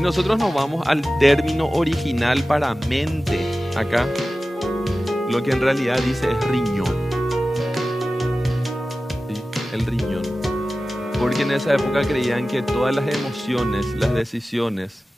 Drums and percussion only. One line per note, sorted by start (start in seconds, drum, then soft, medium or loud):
0.14 snare medium
0.14 closed hi-hat medium
0.14 shaker soft
0.38 snare medium
0.38 closed hi-hat soft
0.38 shaker medium
0.58 finger snap medium
0.58 closed hi-hat medium
0.58 high tom medium
0.58 shaker medium
0.83 closed hi-hat soft
0.83 shaker medium
1.03 closed hi-hat medium
1.03 high tom medium
1.03 shaker soft
1.28 closed hi-hat medium
1.28 mid tom medium
1.28 shaker soft
1.47 closed hi-hat medium
1.47 mid tom medium
1.47 shaker medium
1.73 closed hi-hat soft
1.73 shaker soft
1.92 closed hi-hat medium
1.92 mid tom loud
1.92 shaker soft
2.18 closed hi-hat soft
2.18 mid tom medium
2.18 shaker soft
2.37 finger snap medium
2.37 closed hi-hat medium
2.37 mid tom medium
2.37 shaker medium
2.63 closed hi-hat soft
2.63 shaker medium
2.82 closed hi-hat medium
2.82 floor tom loud
2.82 shaker soft
3.07 closed hi-hat medium
3.07 floor tom loud
3.07 shaker soft
3.26 kick loud
3.26 closed hi-hat medium
3.26 crash medium
3.26 shaker medium
3.52 closed hi-hat medium
3.52 shaker soft
3.71 closed hi-hat medium
3.71 shaker soft
3.96 kick medium
3.96 closed hi-hat soft
3.96 shaker medium
4.00 snare soft
4.16 finger snap medium
4.16 snare loud
4.16 closed hi-hat medium
4.16 shaker medium
4.41 closed hi-hat soft
4.41 shaker medium
4.61 closed hi-hat medium
4.86 kick medium
4.86 snare soft
4.86 closed hi-hat medium
4.86 shaker soft
5.05 closed hi-hat medium
5.05 shaker medium
5.31 closed hi-hat soft
5.31 shaker soft
5.51 kick medium
5.51 closed hi-hat medium
5.51 shaker soft
5.75 closed hi-hat soft
5.75 shaker soft
5.95 finger snap medium
5.95 snare loud
5.95 closed hi-hat medium
5.95 shaker medium
6.22 closed hi-hat soft
6.22 shaker medium
6.41 closed hi-hat medium
6.65 closed hi-hat soft
6.65 shaker soft
6.84 kick loud
6.84 closed hi-hat medium
6.84 shaker medium
7.10 closed hi-hat medium
7.10 shaker soft
7.29 closed hi-hat medium
7.29 shaker soft
7.54 closed hi-hat soft
7.54 shaker soft
7.59 snare soft
7.74 finger snap medium
7.74 snare loud
7.74 closed hi-hat medium
7.74 shaker medium
8.00 closed hi-hat soft
8.00 shaker soft
8.20 closed hi-hat medium
8.45 kick medium
8.45 snare soft
8.45 closed hi-hat soft
8.45 shaker soft
8.64 closed hi-hat medium
8.64 shaker medium
8.90 closed hi-hat soft
8.90 shaker soft
9.09 kick medium
9.09 closed hi-hat medium
9.09 shaker soft
9.34 closed hi-hat soft
9.34 shaker soft
9.53 finger snap medium
9.53 snare loud
9.53 closed hi-hat medium
9.53 shaker medium
9.80 kick medium
9.80 closed hi-hat soft
9.80 shaker medium
9.99 kick medium
9.99 closed hi-hat medium
10.24 closed hi-hat soft
10.24 shaker soft
10.42 kick loud
10.42 closed hi-hat medium
10.42 shaker medium
10.69 closed hi-hat medium
10.69 shaker soft
10.87 closed hi-hat medium
10.87 shaker soft
11.12 kick medium
11.12 closed hi-hat soft
11.12 shaker medium
11.17 snare soft
11.32 finger snap medium
11.32 snare loud
11.32 closed hi-hat medium
11.32 shaker medium
11.57 closed hi-hat medium
11.57 shaker soft
11.78 closed hi-hat medium
12.03 kick loud
12.03 snare soft
12.03 closed hi-hat medium
12.03 shaker soft
12.22 closed hi-hat medium
12.22 shaker medium
12.48 closed hi-hat soft
12.48 shaker soft
12.67 kick medium
12.67 closed hi-hat medium
12.67 shaker soft
12.92 closed hi-hat soft
12.92 shaker soft
13.11 finger snap medium
13.11 snare loud
13.11 closed hi-hat medium
13.11 shaker medium
13.38 closed hi-hat soft
13.38 shaker medium
13.58 closed hi-hat medium
13.82 closed hi-hat soft
13.82 shaker soft
14.00 kick loud
14.00 closed hi-hat medium
14.00 shaker medium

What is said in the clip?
nosotros nos vamos al término original para mente acá, lo que en realidad dice es riñón. ¿Sí? El riñón. Porque en esa época creían que todas las emociones, las decisiones,